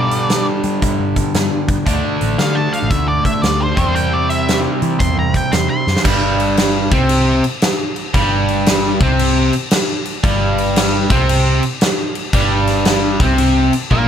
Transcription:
0.00 1.85 G2 medium
0.00 0.48 B2 medium
0.00 1.85 D3 medium
0.00 1.86 G3 medium
0.00 0.45 D5 medium
0.11 closed hi-hat medium
0.29 snare loud
0.29 closed hi-hat medium
0.63 0.79 G3 medium
0.63 closed hi-hat medium
0.82 0.96 G2 medium
0.82 kick medium
0.82 closed hi-hat medium
0.99 1.21 G2 medium
1.16 kick medium
1.16 closed hi-hat medium
1.34 1.48 G2 loud
1.34 snare loud
1.34 closed hi-hat medium
1.68 1.76 G2 medium
1.68 kick medium
1.68 closed hi-hat medium
1.86 2.01 D2 medium
1.86 3.75 D3 medium
1.86 3.76 A3 medium
1.86 3.76 D4 medium
1.86 kick loud
1.86 closed hi-hat medium
2.21 2.36 A1 medium
2.21 closed hi-hat medium
2.39 2.67 D3 medium
2.39 2.56 F5 loud
2.39 snare loud
2.39 closed hi-hat medium
2.55 2.73 A5 medium
2.73 2.90 F5 medium
2.73 closed hi-hat medium
2.83 2.90 A1 medium
2.90 3.19 D2 medium
2.90 3.07 E5 medium
2.90 kick loud
2.90 closed hi-hat medium
3.08 3.25 D5 medium
3.25 3.42 E5 medium
3.25 kick medium
3.25 closed hi-hat medium
3.42 3.72 D2 loud
3.42 3.59 D5 medium
3.42 snare loud
3.42 closed hi-hat medium
3.61 3.95 C5 medium
3.76 3.85 E2 medium
3.76 5.84 C3 medium
3.76 5.85 G3 medium
3.76 5.85 C4 medium
3.76 kick loud
3.76 closed hi-hat medium
3.87 4.66 E2 medium
3.95 4.12 G5 medium
3.95 closed hi-hat medium
4.13 4.29 D5 medium
4.29 4.58 E5 medium
4.29 closed hi-hat medium
4.48 snare loud
4.48 closed hi-hat medium
4.82 4.97 E3 medium
4.82 closed hi-hat medium
5.00 5.14 E2 medium
5.00 5.17 C6 medium
5.00 kick loud
5.00 closed hi-hat medium
5.17 5.39 E2 medium
5.17 5.35 A#5 medium
5.34 5.53 G5 medium
5.34 kick medium
5.34 closed hi-hat medium
5.52 5.67 E2 loud
5.52 5.69 C6 medium
5.52 snare loud
5.52 closed hi-hat medium
5.70 5.98 C6 loud
5.87 5.95 F#2 medium
5.87 snare medium
5.97 snare medium
6.05 6.87 G1 medium
6.05 6.90 G2 medium
6.05 6.91 G3 medium
6.05 kick loud
6.05 crash loud
6.05 crash medium
6.40 crash medium
6.57 snare loud
6.57 crash medium
6.91 7.40 C2 loud
6.91 7.43 C3 loud
6.91 7.43 C4 loud
6.91 kick loud
6.91 crash medium
7.09 crash medium
7.44 crash medium
7.62 snare loud
7.62 crash medium
7.96 crash medium
8.14 8.97 G1 medium
8.14 9.00 G2 medium
8.14 9.00 G3 loud
8.14 kick loud
8.14 crash medium
8.48 crash medium
8.66 snare loud
8.66 crash medium
9.00 9.49 C2 medium
9.00 9.52 C3 medium
9.00 9.52 C4 loud
9.00 kick loud
9.00 crash medium
9.19 crash medium
9.53 crash medium
9.71 snare loud
9.71 crash medium
10.05 crash medium
10.23 11.06 G1 loud
10.23 11.09 G2 medium
10.23 11.10 G3 loud
10.23 kick loud
10.23 crash medium
10.58 crash medium
10.76 snare loud
10.76 crash medium
11.10 11.59 C2 loud
11.10 11.62 C3 loud
11.10 11.62 C4 loud
11.10 kick loud
11.10 crash medium
11.29 crash medium
11.63 crash medium
11.81 snare loud
11.81 crash medium
12.15 crash medium
12.33 13.16 G1 medium
12.33 13.20 G2 medium
12.33 13.20 G3 loud
12.33 kick loud
12.33 crash medium
12.67 snare soft
12.67 crash medium
12.85 snare loud
12.85 crash medium
13.20 13.69 C2 medium
13.20 13.72 C3 medium
13.20 13.72 C4 medium
13.20 kick loud
13.20 crash medium
13.38 crash medium
13.73 crash medium
13.91 14.08 A#1 loud
13.91 14.08 A#2 medium
13.91 14.08 A#3 loud
13.91 kick medium

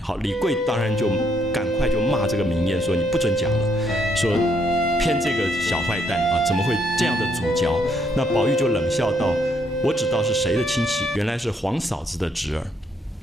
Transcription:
0.27 0.72 B4 soft
0.71 3.42 A2 medium
0.71 1.62 C5 medium
1.19 4.34 C4 soft
1.63 2.49 C5 medium
2.08 4.32 G3 soft
2.54 3.83 C5 medium
3.44 3.88 A2 soft
3.88 4.32 G2 soft
3.88 4.29 E5 medium
4.33 7.82 F2 medium
4.33 7.82 F3 soft
4.33 5.66 A3 soft
4.33 7.02 C4 soft
4.33 7.84 F4 soft
4.33 5.25 F5 medium
5.24 6.13 E5 medium
5.66 7.82 A3 soft
6.11 6.54 F5 medium
6.55 7.39 A5 medium
6.99 7.41 B2 soft
7.41 7.86 C3 soft
7.41 7.90 B4 medium
7.85 11.16 D3 medium
7.85 8.76 C5 medium
8.30 11.16 F4 medium
8.78 9.62 C5 medium
9.19 11.16 C4 soft
9.68 10.58 C5 medium
10.56 11.16 D5 medium

